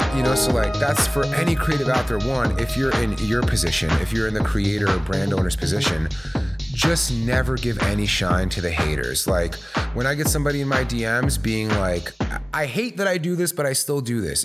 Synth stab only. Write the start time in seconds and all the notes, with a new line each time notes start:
Already playing: D#3 C#4 F4 G4 C5
0.25 G#3 D#4 G4 G#4 F5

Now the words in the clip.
You know, so like that's for any creative out there. One, if you're in your position, if you're in the creator or brand owner's position, just never give any shine to the haters. Like when I get somebody in my DMs being like, I hate that I do this, but I still do this.